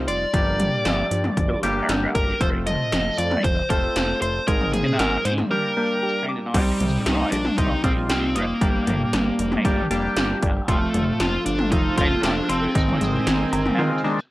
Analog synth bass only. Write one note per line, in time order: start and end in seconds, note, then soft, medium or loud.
0.08 0.26 F1 medium
0.34 0.70 G1 loud
0.85 1.03 G1 loud
1.11 1.29 G2 loud
1.37 1.55 G1 loud
1.63 1.81 G1 loud
1.89 2.07 G1 loud
2.15 2.33 G1 medium
2.41 2.77 F1 loud
2.92 3.10 F1 loud
3.18 3.36 F2 loud
3.44 3.62 F1 loud
3.70 3.88 F1 loud
3.96 4.14 F1 loud
4.22 4.40 F1 medium
4.48 4.84 G#1 loud
4.99 5.17 G#1 loud
5.25 5.43 G#2 medium
6.54 6.73 C2 loud
6.80 6.98 C2 loud
7.06 7.24 C2 loud
7.32 7.50 A#1 medium
7.58 7.76 C2 loud
7.84 8.11 A#1 loud
8.10 8.37 C2 loud
8.35 8.54 F1 medium
8.61 8.79 G1 loud
8.87 9.05 G1 loud
9.13 9.31 G1 loud
9.39 9.57 F1 loud
9.65 9.83 G1 loud
9.90 10.09 F1 loud
10.16 10.34 G1 loud
10.43 10.61 G1 loud
10.68 10.86 F1 loud
10.94 11.12 F1 loud
11.20 11.38 F1 loud
11.46 11.73 G1 loud
11.72 11.90 F1 loud
11.98 12.16 F1 medium
12.23 12.41 F1 loud
12.49 12.67 F1 medium
12.75 12.93 G#1 loud
13.01 13.19 G#1 loud
13.27 13.45 G#1 loud
13.53 13.71 G1 medium